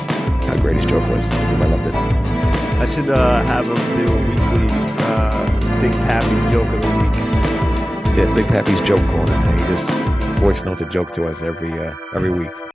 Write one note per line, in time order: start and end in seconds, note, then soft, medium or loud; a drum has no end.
0.09 0.37 A2 medium
0.09 0.38 D3 medium
0.09 0.38 F3 medium
0.09 0.38 G3 medium
0.09 0.38 C4 medium
0.09 0.39 E4 medium
0.09 snare loud
0.09 clap medium
0.09 closed hi-hat medium
0.27 kick loud
0.39 0.68 A2 medium
0.39 0.68 D3 medium
0.39 0.68 F3 medium
0.39 0.68 G3 medium
0.39 0.68 C4 medium
0.39 0.69 E4 medium
0.39 closed hi-hat medium
0.58 0.68 G1 medium
0.58 kick medium
0.70 1.89 A1 loud
0.70 1.28 A2 loud
0.70 1.28 D3 medium
0.70 1.28 F3 medium
0.70 1.28 G3 medium
0.70 1.28 B3 medium
0.70 1.28 F4 loud
1.32 1.90 A2 loud
1.32 1.91 D3 medium
1.32 1.94 F3 medium
1.32 1.91 G3 medium
1.32 1.91 B3 medium
1.32 1.94 F4 loud
1.32 snare loud
1.32 clap medium
1.62 kick medium
1.92 2.33 A1 loud
1.92 2.14 A2 loud
1.92 2.14 D3 medium
1.92 2.14 E3 medium
1.92 2.15 G3 medium
1.92 2.15 B3 medium
1.92 2.15 E4 loud
2.11 kick medium
2.23 3.09 A2 loud
2.23 3.09 D3 medium
2.23 3.09 E3 medium
2.23 3.10 G3 medium
2.23 3.10 B3 medium
2.23 3.10 E4 loud
2.43 2.53 G1 medium
2.43 kick medium
2.54 snare loud
2.54 clap medium
2.72 kick loud
2.85 snare soft
3.13 3.55 A1 loud
3.13 3.72 C3 medium
3.13 3.72 E3 medium
3.13 3.72 G3 medium
3.13 3.72 A3 medium
3.13 3.72 E4 loud
3.13 9.25 G4 medium
3.13 4.37 E5 medium
3.13 4.38 A5 medium
3.13 5.59 C6 medium
3.13 kick loud
3.13 closed hi-hat loud
3.47 closed hi-hat medium
3.65 closed hi-hat medium
3.77 4.38 C3 medium
3.77 4.38 E3 medium
3.77 4.37 G3 medium
3.77 4.39 A3 medium
3.77 4.38 E4 loud
3.77 snare loud
3.77 clap medium
3.77 closed hi-hat loud
3.95 muted fingered electric bass stroke soft
4.07 4.38 G1 loud
4.07 kick medium
4.07 closed hi-hat medium
4.37 4.63 A1 loud
4.37 4.60 A2 medium
4.37 4.60 D3 medium
4.37 4.60 F3 medium
4.37 4.60 G3 medium
4.37 4.60 C4 medium
4.37 4.60 E4 loud
4.37 5.59 E5 medium
4.37 6.81 F5 medium
4.37 kick medium
4.37 closed hi-hat medium
4.55 kick loud
4.68 4.97 A2 loud
4.68 4.97 D3 medium
4.68 4.97 F3 medium
4.68 4.97 G3 medium
4.68 4.97 C4 medium
4.68 4.97 E4 loud
4.68 closed hi-hat medium
4.88 closed hi-hat medium
4.99 5.27 A2 medium
4.99 5.27 D3 medium
4.99 5.27 F3 medium
4.99 5.28 G3 medium
4.99 5.28 C4 medium
4.99 5.28 E4 medium
4.99 snare loud
4.99 clap medium
4.99 closed hi-hat medium
5.17 kick medium
5.28 5.58 A2 medium
5.28 5.58 D3 medium
5.28 5.58 F3 medium
5.28 5.58 G3 medium
5.28 5.58 C4 medium
5.28 5.58 E4 medium
5.28 closed hi-hat medium
5.47 5.58 G1 medium
5.47 kick medium
5.59 6.79 A1 loud
5.59 6.17 A2 loud
5.59 6.17 D3 medium
5.59 6.17 F3 medium
5.59 6.17 G3 medium
5.59 6.18 B3 medium
5.59 6.18 F4 loud
5.59 8.03 D5 medium
5.59 6.82 B5 medium
5.59 closed hi-hat medium
5.93 closed hi-hat medium
6.10 closed hi-hat medium
6.22 6.80 A2 loud
6.22 6.80 D3 medium
6.22 6.83 F3 medium
6.22 6.81 G3 medium
6.22 6.81 B3 medium
6.22 6.84 F4 loud
6.22 snare loud
6.22 clap medium
6.22 closed hi-hat loud
6.52 kick medium
6.52 closed hi-hat medium
6.81 7.22 A1 loud
6.81 7.04 A2 loud
6.81 7.04 D3 medium
6.81 7.04 E3 medium
6.81 7.04 G3 medium
6.81 7.04 B3 medium
6.81 7.05 E4 loud
6.81 8.03 E5 medium
6.81 8.04 B5 medium
6.81 closed hi-hat medium
7.00 kick loud
7.13 7.99 A2 loud
7.13 7.99 D3 medium
7.13 7.99 E3 medium
7.13 7.99 G3 medium
7.13 7.99 B3 medium
7.13 8.00 E4 loud
7.13 closed hi-hat medium
7.33 7.43 G1 medium
7.33 kick loud
7.33 closed hi-hat medium
7.44 snare loud
7.44 clap medium
7.44 closed hi-hat medium
7.62 kick loud
7.77 closed hi-hat medium
8.03 8.45 A1 loud
8.03 8.61 C3 medium
8.03 8.62 E3 medium
8.03 8.62 G3 medium
8.03 8.62 A3 medium
8.03 8.62 E4 loud
8.03 10.47 C5 medium
8.03 10.47 E5 medium
8.03 9.26 A5 medium
8.03 kick loud
8.03 closed hi-hat loud
8.37 closed hi-hat medium
8.55 closed hi-hat medium
8.67 9.28 C3 loud
8.67 9.28 E3 medium
8.67 9.27 G3 loud
8.67 9.28 A3 medium
8.67 9.28 E4 loud
8.67 snare loud
8.67 clap medium
8.67 closed hi-hat medium
8.85 muted fingered electric bass stroke soft
8.97 9.27 G1 loud
8.97 kick medium
8.97 closed hi-hat medium
9.27 9.52 A1 loud
9.27 9.50 A2 medium
9.27 9.50 D3 medium
9.27 9.50 F3 medium
9.27 9.50 G3 medium
9.27 9.50 C4 medium
9.27 9.50 E4 loud
9.27 11.71 F4 medium
9.27 12.71 G5 medium
9.27 kick medium
9.27 closed hi-hat medium
9.45 kick loud
9.57 9.87 A2 loud
9.57 9.87 D3 medium
9.57 9.87 F3 medium
9.57 9.87 G3 medium
9.57 9.87 C4 medium
9.57 9.87 E4 loud
9.57 closed hi-hat medium
9.78 closed hi-hat medium
9.89 10.17 A2 medium
9.89 10.17 D3 medium
9.89 10.17 F3 medium
9.89 10.18 G3 medium
9.89 10.18 C4 medium
9.89 10.18 E4 medium
9.89 snare loud
9.89 clap medium
9.89 closed hi-hat medium
10.07 kick medium
10.18 10.48 A2 medium
10.18 10.48 D3 medium
10.18 10.48 F3 medium
10.18 10.48 G3 medium
10.18 10.48 C4 medium
10.18 10.48 E4 medium
10.18 closed hi-hat medium
10.37 10.48 G1 loud
10.37 kick medium
10.51 12.71 B4 medium
10.51 11.70 D5 medium
11.71 12.71 E4 medium
11.71 12.71 D5 medium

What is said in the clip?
how great his joke was. Everybody loved it. I should uh have him do a weekly uh Big Pappy joke of the week. Yeah, Big Pappy's joke corner, and he just voice notes a joke to us every uh every week.